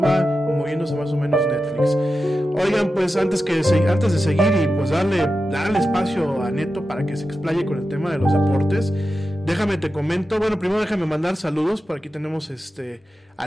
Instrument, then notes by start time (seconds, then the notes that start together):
grand piano
0.03 D3 E5
0.47 A#4
0.89 D3
1.33 A#4 D5
1.78 D3 C5
2.23 F#4
2.70 C5
3.15 F#4 A#4
3.64 G2 C5
4.16 G3
4.39 D5
4.68 D4
5.19 G3 F5
5.75 A#3 G5
6.37 G3
6.98 D3
7.62 G3
8.19 G2 D3
8.25 G3 D4 G5
8.31 A#4 D5